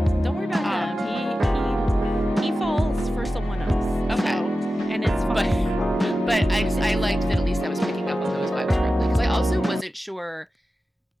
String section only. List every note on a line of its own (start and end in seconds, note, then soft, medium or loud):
0.00 1.39 C#3 medium
0.00 1.39 F3 medium
0.00 3.21 F4 medium
0.00 1.39 C5 medium
1.43 3.23 D#3 medium
1.43 5.03 G#3 medium
1.43 3.23 B3 medium
3.24 5.04 E3 medium
3.24 5.04 D4 medium
3.24 5.04 F#4 medium
5.06 8.66 D#3 medium
5.06 8.66 F#3 medium
5.06 8.66 C#4 medium
5.06 8.66 F4 medium
8.69 9.81 C3 medium
8.69 9.81 F#3 medium
8.69 9.81 A#3 medium
8.69 9.81 D#4 medium